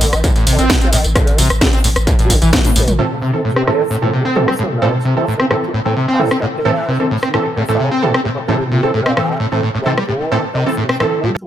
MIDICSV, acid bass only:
0, 0, Header, 1, 2, 480
1, 0, Start_track
1, 0, Key_signature, 0, "minor"
1, 0, Tempo, 458015
1, 1210, Time_signature, 4, 2, 24, 8
1, 11912, End_track
2, 0, Start_track
2, 0, Title_t, "Acid bass"
2, 0, Program_c, 0, 38
2, 10, Note_on_c, 0, 45, 80
2, 51, Note_off_c, 0, 45, 0
2, 250, Note_on_c, 0, 45, 101
2, 319, Note_off_c, 0, 45, 0
2, 374, Note_on_c, 0, 45, 78
2, 470, Note_off_c, 0, 45, 0
2, 490, Note_on_c, 0, 48, 78
2, 593, Note_off_c, 0, 48, 0
2, 615, Note_on_c, 0, 60, 103
2, 730, Note_on_c, 0, 45, 82
2, 746, Note_off_c, 0, 60, 0
2, 833, Note_off_c, 0, 45, 0
2, 854, Note_on_c, 0, 60, 78
2, 918, Note_off_c, 0, 60, 0
2, 970, Note_on_c, 0, 45, 99
2, 1011, Note_off_c, 0, 45, 0
2, 1210, Note_on_c, 0, 45, 102
2, 1278, Note_off_c, 0, 45, 0
2, 1450, Note_on_c, 0, 48, 76
2, 1553, Note_off_c, 0, 48, 0
2, 1690, Note_on_c, 0, 45, 84
2, 1759, Note_off_c, 0, 45, 0
2, 1814, Note_on_c, 0, 60, 79
2, 1878, Note_off_c, 0, 60, 0
2, 1930, Note_on_c, 0, 45, 80
2, 1971, Note_off_c, 0, 45, 0
2, 2170, Note_on_c, 0, 45, 99
2, 2239, Note_off_c, 0, 45, 0
2, 2294, Note_on_c, 0, 45, 80
2, 2410, Note_on_c, 0, 43, 79
2, 2426, Note_off_c, 0, 45, 0
2, 2451, Note_off_c, 0, 43, 0
2, 2534, Note_on_c, 0, 52, 80
2, 2630, Note_off_c, 0, 52, 0
2, 2650, Note_on_c, 0, 45, 82
2, 2718, Note_off_c, 0, 45, 0
2, 2774, Note_on_c, 0, 45, 74
2, 2838, Note_off_c, 0, 45, 0
2, 2890, Note_on_c, 0, 45, 75
2, 2959, Note_off_c, 0, 45, 0
2, 3130, Note_on_c, 0, 45, 98
2, 3198, Note_off_c, 0, 45, 0
2, 3370, Note_on_c, 0, 48, 76
2, 3473, Note_off_c, 0, 48, 0
2, 3610, Note_on_c, 0, 45, 83
2, 3678, Note_off_c, 0, 45, 0
2, 3734, Note_on_c, 0, 60, 74
2, 3798, Note_off_c, 0, 60, 0
2, 3850, Note_on_c, 0, 45, 75
2, 3891, Note_off_c, 0, 45, 0
2, 4090, Note_on_c, 0, 45, 97
2, 4158, Note_off_c, 0, 45, 0
2, 4214, Note_on_c, 0, 45, 75
2, 4310, Note_off_c, 0, 45, 0
2, 4330, Note_on_c, 0, 48, 75
2, 4432, Note_off_c, 0, 48, 0
2, 4454, Note_on_c, 0, 60, 101
2, 4570, Note_on_c, 0, 45, 78
2, 4586, Note_off_c, 0, 60, 0
2, 4673, Note_off_c, 0, 45, 0
2, 4695, Note_on_c, 0, 60, 74
2, 4758, Note_off_c, 0, 60, 0
2, 4810, Note_on_c, 0, 45, 99
2, 4851, Note_off_c, 0, 45, 0
2, 5050, Note_on_c, 0, 45, 98
2, 5119, Note_off_c, 0, 45, 0
2, 5290, Note_on_c, 0, 48, 75
2, 5393, Note_off_c, 0, 48, 0
2, 5530, Note_on_c, 0, 45, 84
2, 5598, Note_off_c, 0, 45, 0
2, 5654, Note_on_c, 0, 60, 76
2, 5718, Note_off_c, 0, 60, 0
2, 5771, Note_on_c, 0, 45, 75
2, 5811, Note_off_c, 0, 45, 0
2, 6011, Note_on_c, 0, 45, 94
2, 6079, Note_off_c, 0, 45, 0
2, 6135, Note_on_c, 0, 45, 77
2, 6230, Note_off_c, 0, 45, 0
2, 6250, Note_on_c, 0, 48, 77
2, 6353, Note_off_c, 0, 48, 0
2, 6375, Note_on_c, 0, 60, 101
2, 6490, Note_on_c, 0, 45, 81
2, 6506, Note_off_c, 0, 60, 0
2, 6593, Note_off_c, 0, 45, 0
2, 6614, Note_on_c, 0, 60, 72
2, 6678, Note_off_c, 0, 60, 0
2, 6730, Note_on_c, 0, 45, 95
2, 6771, Note_off_c, 0, 45, 0
2, 6970, Note_on_c, 0, 45, 98
2, 7039, Note_off_c, 0, 45, 0
2, 7211, Note_on_c, 0, 48, 74
2, 7313, Note_off_c, 0, 48, 0
2, 7451, Note_on_c, 0, 45, 83
2, 7519, Note_off_c, 0, 45, 0
2, 7575, Note_on_c, 0, 60, 75
2, 7638, Note_off_c, 0, 60, 0
2, 7691, Note_on_c, 0, 45, 77
2, 7731, Note_off_c, 0, 45, 0
2, 7930, Note_on_c, 0, 45, 96
2, 7998, Note_off_c, 0, 45, 0
2, 8054, Note_on_c, 0, 45, 78
2, 8150, Note_off_c, 0, 45, 0
2, 8170, Note_on_c, 0, 48, 76
2, 8272, Note_off_c, 0, 48, 0
2, 8294, Note_on_c, 0, 60, 99
2, 8409, Note_on_c, 0, 45, 79
2, 8425, Note_off_c, 0, 60, 0
2, 8512, Note_off_c, 0, 45, 0
2, 8534, Note_on_c, 0, 60, 76
2, 8598, Note_off_c, 0, 60, 0
2, 8649, Note_on_c, 0, 45, 96
2, 8691, Note_off_c, 0, 45, 0
2, 8890, Note_on_c, 0, 45, 98
2, 8958, Note_off_c, 0, 45, 0
2, 9130, Note_on_c, 0, 48, 73
2, 9232, Note_off_c, 0, 48, 0
2, 9370, Note_on_c, 0, 45, 84
2, 9438, Note_off_c, 0, 45, 0
2, 9494, Note_on_c, 0, 60, 75
2, 9558, Note_off_c, 0, 60, 0
2, 9610, Note_on_c, 0, 45, 76
2, 9651, Note_off_c, 0, 45, 0
2, 9850, Note_on_c, 0, 45, 97
2, 9918, Note_off_c, 0, 45, 0
2, 9975, Note_on_c, 0, 45, 76
2, 10070, Note_off_c, 0, 45, 0
2, 10090, Note_on_c, 0, 45, 77
2, 10159, Note_off_c, 0, 45, 0
2, 10214, Note_on_c, 0, 45, 76
2, 10252, Note_off_c, 0, 45, 0
2, 10330, Note_on_c, 0, 48, 83
2, 10399, Note_off_c, 0, 48, 0
2, 10454, Note_on_c, 0, 55, 74
2, 10518, Note_off_c, 0, 55, 0
2, 10570, Note_on_c, 0, 45, 74
2, 10611, Note_off_c, 0, 45, 0
2, 10810, Note_on_c, 0, 45, 100
2, 10878, Note_off_c, 0, 45, 0
2, 11050, Note_on_c, 0, 48, 72
2, 11153, Note_off_c, 0, 48, 0
2, 11290, Note_on_c, 0, 45, 83
2, 11359, Note_off_c, 0, 45, 0
2, 11415, Note_on_c, 0, 60, 75
2, 11478, Note_off_c, 0, 60, 0
2, 11530, Note_on_c, 0, 45, 76
2, 11571, Note_off_c, 0, 45, 0
2, 11770, Note_on_c, 0, 45, 99
2, 11839, Note_off_c, 0, 45, 0
2, 11912, End_track
0, 0, End_of_file